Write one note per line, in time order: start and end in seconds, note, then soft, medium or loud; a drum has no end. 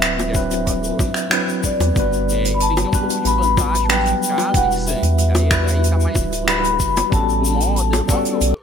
0.00 0.91 D1 medium
0.00 0.33 F#3 medium
0.00 0.34 C4 medium
0.00 0.35 D4 medium
0.00 0.35 E4 medium
0.00 0.36 B4 medium
0.00 1.28 E5 medium
0.00 finger snap medium
0.00 closed hi-hat medium
0.00 shaker medium
0.19 closed hi-hat soft
0.19 high bongo medium
0.19 shaker soft
0.33 0.59 F#3 medium
0.33 0.60 C4 medium
0.33 0.60 D4 medium
0.33 0.60 E4 medium
0.33 0.61 B4 medium
0.33 kick medium
0.33 shaker medium
0.51 closed hi-hat medium
0.51 shaker soft
0.67 kick medium
0.67 closed hi-hat medium
0.67 shaker medium
0.84 shaker soft
0.99 kick loud
0.99 high bongo medium
0.99 shaker medium
1.14 finger snap soft
1.14 closed hi-hat medium
1.14 shaker medium
1.30 1.92 F#3 medium
1.30 1.92 C4 medium
1.30 1.92 D4 medium
1.30 1.93 E4 medium
1.30 1.93 B4 medium
1.30 finger snap medium
1.30 closed hi-hat medium
1.30 shaker medium
1.49 shaker soft
1.64 2.57 D5 loud
1.64 kick medium
1.64 shaker medium
1.80 1.91 E2 loud
1.80 closed hi-hat medium
1.80 high bongo medium
1.80 shaker soft
1.94 2.85 G1 loud
1.94 2.88 G3 medium
1.94 2.89 B3 medium
1.94 2.89 D4 medium
1.94 kick loud
1.94 closed hi-hat medium
1.94 shaker medium
1.98 2.90 F#4 medium
1.98 2.91 B4 medium
2.13 shaker soft
2.29 shaker medium
2.45 closed hi-hat medium
2.45 shaker soft
2.54 2.61 B5 medium
2.60 3.28 A5 loud
2.60 closed hi-hat medium
2.60 shaker medium
2.77 closed hi-hat soft
2.77 high bongo medium
2.77 shaker soft
2.92 3.18 G3 medium
2.92 3.18 B3 medium
2.92 3.18 D4 medium
2.92 3.19 F#4 medium
2.92 3.19 B4 medium
2.92 kick loud
2.92 shaker medium
3.10 closed hi-hat medium
3.10 shaker soft
3.25 4.14 A1 medium
3.25 3.80 B5 loud
3.25 closed hi-hat medium
3.25 shaker medium
3.42 shaker soft
3.57 kick loud
3.57 high bongo medium
3.57 shaker medium
3.75 closed hi-hat medium
3.75 shaker medium
3.84 3.90 A5 medium
3.89 4.51 F#3 medium
3.89 4.50 G3 medium
3.89 4.50 B3 medium
3.89 4.51 D4 medium
3.89 4.51 B4 medium
3.89 4.47 G5 loud
3.89 finger snap medium
3.89 closed hi-hat medium
3.89 shaker medium
4.05 closed hi-hat soft
4.05 shaker soft
4.23 shaker loud
4.38 closed hi-hat medium
4.38 high bongo medium
4.38 shaker medium
4.48 5.46 G3 medium
4.48 4.55 G5 medium
4.53 4.94 E1 loud
4.53 5.47 D4 medium
4.53 5.47 E4 medium
4.53 5.48 F#4 medium
4.53 4.70 F#5 loud
4.53 kick loud
4.53 closed hi-hat medium
4.53 shaker medium
4.58 5.49 B4 medium
4.71 shaker soft
4.87 6.53 E5 medium
4.87 shaker medium
5.03 6.07 E2 medium
5.03 closed hi-hat medium
5.03 shaker soft
5.18 closed hi-hat medium
5.18 shaker medium
5.35 closed hi-hat soft
5.35 high bongo loud
5.35 shaker soft
5.50 5.76 G3 medium
5.50 5.76 D4 medium
5.50 5.76 E4 medium
5.50 5.77 F#4 medium
5.50 5.77 B4 loud
5.50 finger snap medium
5.50 kick loud
5.50 shaker medium
5.68 closed hi-hat medium
5.68 shaker medium
5.84 closed hi-hat medium
5.84 shaker medium
6.00 shaker soft
6.15 6.79 D1 medium
6.15 kick loud
6.15 high bongo medium
6.15 shaker medium
6.32 closed hi-hat medium
6.32 shaker soft
6.47 7.08 G3 medium
6.47 7.08 D4 medium
6.47 7.09 E4 medium
6.47 7.09 F#4 medium
6.47 7.09 B4 medium
6.47 7.15 B5 loud
6.47 finger snap medium
6.47 closed hi-hat medium
6.47 shaker medium
6.64 closed hi-hat soft
6.64 shaker soft
6.80 7.02 F#1 medium
6.80 kick medium
6.80 shaker medium
6.97 closed hi-hat medium
6.97 high bongo loud
6.97 shaker medium
7.09 8.01 A1 loud
7.09 8.04 G3 medium
7.09 8.05 B3 medium
7.09 8.05 C#4 medium
7.09 8.12 A5 loud
7.09 kick loud
7.09 closed hi-hat medium
7.09 shaker medium
7.14 8.06 F#4 medium
7.14 8.07 A4 medium
7.29 shaker soft
7.45 shaker loud
7.60 closed hi-hat medium
7.60 shaker medium
7.76 closed hi-hat medium
7.76 shaker medium
7.93 closed hi-hat soft
7.93 high bongo loud
7.93 shaker soft
8.08 8.34 G3 medium
8.08 8.34 B3 medium
8.08 8.34 C#4 medium
8.08 8.35 F#4 medium
8.08 8.35 A4 loud
8.08 8.54 D5 medium
8.08 kick loud
8.08 shaker medium
8.25 closed hi-hat medium
8.25 shaker soft
8.41 8.54 B1 medium
8.41 closed hi-hat medium
8.41 shaker medium